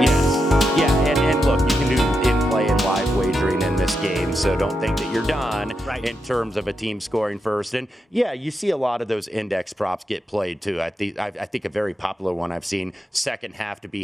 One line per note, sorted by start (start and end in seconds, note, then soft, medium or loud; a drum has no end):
0.06 0.28 F#1 loud
0.06 1.14 E3 medium
0.06 2.22 A#3 medium
0.06 0.36 C#4 medium
0.06 1.14 C#4 medium
0.06 0.36 E4 medium
0.06 1.14 F#4 medium
0.06 0.36 G#4 medium
0.06 0.36 A#4 loud
0.06 kick loud
0.06 closed hi-hat medium
0.06 crash loud
0.06 tambourine medium
0.23 closed hi-hat medium
0.34 closed hi-hat medium
0.51 0.59 G#1 medium
0.51 1.15 C#4 medium
0.51 1.16 E4 medium
0.51 1.16 G#4 medium
0.51 1.16 A#4 medium
0.51 kick medium
0.51 closed hi-hat medium
0.61 snare loud
0.61 closed hi-hat medium
0.61 tambourine loud
0.78 0.88 F#5 medium
0.78 muted fingered electric bass stroke soft
0.78 snare medium
0.78 closed hi-hat medium
0.88 1.01 A#1 medium
0.88 1.05 E5 medium
0.88 kick loud
0.88 open hi-hat medium
0.88 tambourine medium
1.05 1.32 C#5 medium
1.05 closed hi-hat medium
1.15 1.29 B1 loud
1.15 3.31 D#3 medium
1.15 4.40 B3 medium
1.15 1.84 C#4 medium
1.15 1.84 D#4 medium
1.15 3.31 F#4 medium
1.15 1.84 F#4 medium
1.15 1.85 A#4 loud
1.15 closed hi-hat medium
1.15 tambourine medium
1.33 closed hi-hat soft
1.43 1.64 F#1 medium
1.43 kick loud
1.43 closed hi-hat medium
1.43 tambourine medium
1.59 kick loud
1.59 closed hi-hat medium
1.70 1.91 B1 medium
1.70 snare loud
1.70 closed hi-hat medium
1.70 tambourine medium
1.87 closed hi-hat medium
1.97 2.11 A#1 medium
1.97 2.19 C#4 medium
1.97 2.19 D#4 medium
1.97 2.19 F#4 medium
1.97 2.20 A#4 loud
1.97 kick loud
1.97 open hi-hat medium
1.97 tambourine medium
2.14 closed hi-hat medium
2.24 2.46 G#1 loud
2.24 3.33 G#3 medium
2.24 2.54 B3 medium
2.24 2.54 D#4 medium
2.24 2.54 F#4 medium
2.24 2.54 A#4 loud
2.24 kick loud
2.24 closed hi-hat medium
2.24 tambourine medium
2.41 closed hi-hat medium
2.51 closed hi-hat medium
2.68 2.77 G#1 medium
2.68 3.34 B3 medium
2.68 3.33 D#4 medium
2.68 3.34 F#4 medium
2.68 3.34 B4 medium
2.68 kick medium
2.68 closed hi-hat medium
2.79 snare loud
2.79 closed hi-hat medium
2.79 tambourine loud
2.96 muted fingered electric bass stroke medium
2.96 snare medium
2.96 closed hi-hat medium
3.06 3.20 B1 loud
3.06 kick loud
3.06 open hi-hat medium
3.06 tambourine medium
3.23 closed hi-hat medium
3.33 3.47 C#2 loud
3.33 4.42 E3 medium
3.33 4.42 C#4 medium
3.33 4.02 D#4 loud
3.33 4.02 E4 medium
3.33 4.42 G#4 medium
3.33 4.02 G#4 medium
3.33 4.03 B4 loud
3.33 closed hi-hat medium
3.33 tambourine medium
3.50 closed hi-hat soft
3.61 3.82 G#1 medium
3.61 3.87 G#5 medium
3.61 closed hi-hat medium
3.61 tambourine medium
3.78 kick loud
3.78 closed hi-hat medium
3.88 4.40 E5 medium
3.88 snare loud
3.88 closed hi-hat medium
3.88 tambourine medium
4.05 closed hi-hat medium
4.16 4.29 B1 loud
4.16 4.37 D#4 medium
4.16 4.37 E4 medium
4.16 4.37 G#4 medium
4.16 4.38 A#4 loud
4.16 open hi-hat medium
4.16 tambourine medium
4.32 4.41 E1 medium
4.32 closed hi-hat medium
4.43 4.64 F#1 loud
4.43 5.51 E3 medium
4.43 6.59 A#3 medium
4.43 5.51 C#4 medium
4.43 4.72 C#4 medium
4.43 4.72 E4 medium
4.43 7.67 F#4 loud
4.43 4.73 G#4 medium
4.43 4.73 A#4 medium
4.43 kick loud
4.43 closed hi-hat medium
4.43 tambourine medium
4.60 closed hi-hat medium
4.70 closed hi-hat medium
4.87 4.95 G#1 medium
4.87 5.51 C#4 medium
4.87 5.52 E4 medium
4.87 5.52 G#4 medium
4.87 4.98 A#4 loud
4.87 kick medium
4.87 closed hi-hat medium
4.97 snare loud
4.97 closed hi-hat medium
4.97 tambourine medium
5.14 5.24 A#4 medium
5.14 muted fingered electric bass stroke soft
5.14 snare medium
5.14 closed hi-hat medium
5.24 5.38 A#1 medium
5.24 5.41 D#5 medium
5.24 kick loud
5.24 open hi-hat medium
5.24 tambourine medium
5.42 5.68 C#5 medium
5.42 closed hi-hat medium
5.51 5.65 B1 loud
5.51 7.68 D#3 medium
5.51 6.60 B3 medium
5.51 6.20 C#4 medium
5.51 6.20 D#4 medium
5.51 6.21 F#4 medium
5.51 6.21 A#4 loud
5.51 closed hi-hat medium
5.51 tambourine medium
5.69 closed hi-hat soft
5.79 6.00 F#1 loud
5.79 kick loud
5.79 closed hi-hat medium
5.79 tambourine medium
5.96 kick loud
5.96 closed hi-hat medium
6.06 6.28 B1 medium
6.06 snare loud
6.06 closed hi-hat medium
6.06 tambourine medium
6.23 6.34 G#5 medium
6.23 closed hi-hat medium
6.33 6.47 A#1 medium
6.33 6.50 F#5 medium
6.33 kick loud
6.33 open hi-hat medium
6.33 tambourine medium
6.50 6.77 D#5 medium
6.50 closed hi-hat medium
6.61 6.82 G#1 loud
6.61 7.69 G#3 medium
6.61 8.77 B3 medium
6.61 6.90 B3 medium
6.61 6.91 D#4 medium
6.61 6.91 F#4 medium
6.61 6.91 A#4 loud
6.61 kick loud
6.61 closed hi-hat medium
6.61 tambourine medium
6.78 closed hi-hat medium
6.88 closed hi-hat medium
7.05 7.14 G#1 medium
7.05 7.69 B3 medium
7.05 7.69 D#4 medium
7.05 7.71 F#4 medium
7.05 7.71 A#4 medium
7.05 kick medium
7.05 closed hi-hat medium
7.15 snare loud
7.15 closed hi-hat medium
7.15 tambourine medium
7.32 muted fingered electric bass stroke soft
7.32 snare medium
7.32 closed hi-hat medium
7.43 7.56 B1 loud
7.43 kick medium
7.43 open hi-hat medium
7.43 tambourine medium
7.59 snare medium
7.59 closed hi-hat soft
7.70 8.78 C#3 medium
7.70 8.78 E3 medium
7.70 8.38 B3 medium
7.70 8.38 D#4 medium
7.70 8.38 E4 medium
7.70 8.39 G#4 loud
7.70 8.78 D#5 medium
8.52 8.73 B3 medium
8.52 8.73 D#4 medium
8.52 8.73 E4 medium
8.52 8.74 G#4 medium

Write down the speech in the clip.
Yes. Yeah, and, and look, you can do in play and live wagering in this game, so don't think that you're done Right. in terms of a team scoring first. And yeah, you see a lot of those index props get played too. I think I, I think a very popular one I've seen second half to be